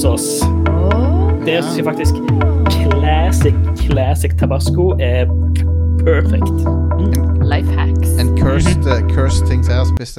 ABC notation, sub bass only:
X:1
M:4/4
L:1/16
Q:1/4=120
K:Em
V:1 name="Sub bass" clef=bass
E,, z2 E,,6- E,, z6 | E,, z2 E,,4- E,, D,,2 E,,3 z B,,, z | E,,16- | E,,16- |
E,,16 |]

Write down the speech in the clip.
sauce. Åh. Det Ja. synes jeg faktisk classic, classic tabasco er perfect. Life hacks. En cursed, eh, cursed ting som jeg har spist